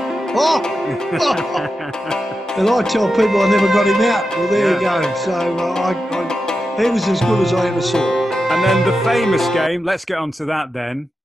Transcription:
Already playing: C3 G3 C4
0.10 F4
0.18 G4
0.26 C3 G3 F4
0.34 G4
0.43 C3 G3 F4
0.51 G4
0.60 F4
0.64 C3 G3
0.68 G4
0.75 F4
0.85 G4
0.93 F4
1.00 C3 G3 G4
1.10 F4
1.20 C3 G3
1.37 C3 G3
1.93 C3 G3
2.11 C3 G3
2.49 C3 G3
2.67 C3 G3
2.85 C3 G3
3.03 A#4
3.22 C3 G3 C5
3.40 C3 G3
3.58 C3 G3
3.95 C3 G3
4.12 C3 G3
4.31 C3 G3 C5
4.85 C3 G3
5.03 C3 G3
5.25 C4
5.40 C3 G3
5.58 C3 G3
5.76 C3 G3 C#4
5.90 C4
6.05 C#4
6.12 C3 G3
6.19 C4
6.30 C3 G3
6.48 C3 G3
6.84 C3 G3
7.02 C3 G3
7.19 F3 C4 F4, frame drum
7.57 F3 C4, frame drum
7.76 G4, frame drum
7.94 F3 C4, frame drum
8.30 F3 C4 C5, frame drum
8.50 F3 C4
8.66 F3 C4, frame drum
8.85 A#4
9.01 F3 C4 G4
9.22 F3 C4
9.38 F3 C4 F4, frame drum
9.57 D#4

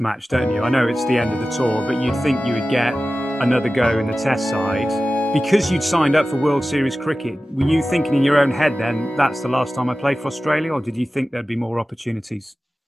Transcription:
0.31 B2 B3 D#4 D#5, frame drum
0.35 B3 D#4 B4
0.63 D#5
0.93 G#5
1.19 D#3 B3 D#4 D#5 F#5, frame drum
1.23 D#4
2.05 C#3 G#3 C#4 E4 C#5 E5, frame drum
2.90 G#3 E4 C#5
2.94 G#3 C#4 E5, frame drum
3.78 A2 A3 E4 C#5, frame drum
3.83 C#4 C#5
4.12 E5
4.42 A5
4.71 G#5, frame drum
5.61 B2 F#3 D#4 F4 D#5 F#5, frame drum
5.69 D#4
6.60 frame drum
7.61 B2 F#3 F4 B5, frame drum
7.67 F#3 D#4
7.75 B3
7.82 D#4
7.89 D#5

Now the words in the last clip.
match, don't you? I know it's the end of the tour, but you'd think you would get another go in the test side because you'd signed up for World Series cricket. Were you thinking in your own head then that's the last time I play for Australia, or did you think there'd be more opportunities?